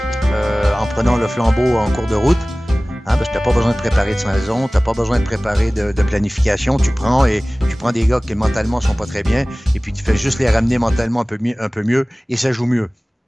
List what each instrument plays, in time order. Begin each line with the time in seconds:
Already playing: tenor saxophone C4
0.03 fingered electric bass C2, tonewheel organ C3
0.22 fingered electric bass B1, tonewheel organ E3 G3 C4, clean electric guitar G3 C4 E4 G4, tenor saxophone D4, kick, closed hi-hat
0.42 tonewheel organ C3, clean electric guitar G3 C4 E4 G4, closed hi-hat
0.63 fingered electric bass C2, kick, cross-stick, closed hi-hat
0.84 tonewheel organ C3, closed hi-hat
1.04 tonewheel organ E3 G3 C4, clean electric guitar G3 C4 E4 G4, tenor saxophone D4, kick, open hi-hat
1.25 tonewheel organ C3, clean electric guitar G3 C4 E4 G4
1.44 tenor saxophone C4, kick, closed hi-hat
1.66 fingered electric bass D2, tonewheel organ C3, closed hi-hat
1.86 fingered electric bass C2, tonewheel organ E3 G3 C4, clean electric guitar G3 C4 E4 G4, tenor saxophone E4, kick, closed hi-hat
2.07 tonewheel organ C3, closed hi-hat
2.27 fingered electric bass E2, kick, cross-stick, closed hi-hat
2.48 tonewheel organ C3, closed hi-hat
2.68 fingered electric bass F1, tonewheel organ E3 G3 C4, clean electric guitar G3 C4 E4 G4, kick, closed hi-hat
2.89 tonewheel organ C3, clean electric guitar G3 C4 E4 G4
3.09 tenor saxophone D4, kick, closed hi-hat
3.31 fingered electric bass G1, tonewheel organ G2
3.50 fingered electric bass F1, tonewheel organ D3 G3 B3, clean electric guitar G3 B3 D4 G4, kick, closed hi-hat
3.70 tonewheel organ G2, clean electric guitar G3 B3 D4 G4, closed hi-hat
3.90 fingered electric bass G1, tenor saxophone B3, kick, cross-stick, closed hi-hat
4.11 tonewheel organ G2, closed hi-hat
4.32 tonewheel organ D3 G3 B3, clean electric guitar G3 B3 D4 G4, tenor saxophone A3, kick, open hi-hat
4.54 tonewheel organ G2, clean electric guitar G3 B3 D4 G4
4.72 kick, closed hi-hat
4.94 fingered electric bass A1, tonewheel organ G2, closed hi-hat
5.13 fingered electric bass G1, tonewheel organ D3 G3 B3, clean electric guitar G3 B3 D4 G4, kick, closed hi-hat
5.35 tonewheel organ G2, clean electric guitar G3 B3 D4 G4, closed hi-hat
5.55 fingered electric bass B1, kick, cross-stick, closed hi-hat
5.76 tonewheel organ G2, closed hi-hat
5.96 fingered electric bass B1, tonewheel organ D3 G3 B3, clean electric guitar G3 B3 D4 G4, kick, closed hi-hat
6.18 tonewheel organ G2
6.38 kick, closed hi-hat
6.59 fingered electric bass C2, tonewheel organ C3
6.78 fingered electric bass B1, tonewheel organ E3 G3 C4, clean electric guitar G3 C4 E4 G4, kick, closed hi-hat
6.99 tonewheel organ C3, clean electric guitar E4 G4, closed hi-hat
7.03 clean electric guitar G3 C4
7.18 fingered electric bass C2, kick, cross-stick, closed hi-hat
7.40 tonewheel organ C3, closed hi-hat
7.61 tonewheel organ E3 G3 C4, clean electric guitar G3 C4 E4 G4, kick, open hi-hat
7.82 tonewheel organ C3, clean electric guitar G3 C4 E4 G4
8.01 kick, closed hi-hat
8.22 fingered electric bass D2, tonewheel organ C3, closed hi-hat
8.42 fingered electric bass C2, tonewheel organ E3 G3 C4, clean electric guitar G3 C4 E4 G4, kick, cross-stick, closed hi-hat
8.64 tonewheel organ C3, closed hi-hat
8.83 fingered electric bass E2, kick, cross-stick, closed hi-hat
9.05 tonewheel organ C3, closed hi-hat
9.25 fingered electric bass F1, tonewheel organ E3 G3 C4, clean electric guitar G3 C4 E4 G4, kick, closed hi-hat
9.46 tonewheel organ C3, clean electric guitar G3 C4 E4 G4
9.66 kick, closed hi-hat
9.88 fingered electric bass G1, tonewheel organ G2
10.06 fingered electric bass F1, tonewheel organ D3 G3 B3, clean electric guitar G3 B3 D4 G4, kick, closed hi-hat
10.27 tonewheel organ G2, clean electric guitar G3 B3 D4 G4, closed hi-hat
10.47 fingered electric bass G1, kick, cross-stick, closed hi-hat
10.68 tonewheel organ G2, closed hi-hat
10.89 tonewheel organ D3 G3 B3, clean electric guitar G3 B3 D4 G4, kick, open hi-hat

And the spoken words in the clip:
en prenant le flambeau en cours de route. Hein, parce que tu n'as pas besoin de préparer de saison, tu n'as pas besoin de préparer de, planification. Tu prends et tu prends des gars qui mentalement sont pas très bien, et puis tu fais juste les ramener mentalement un peu, un peu mieux, et ça joue mieux.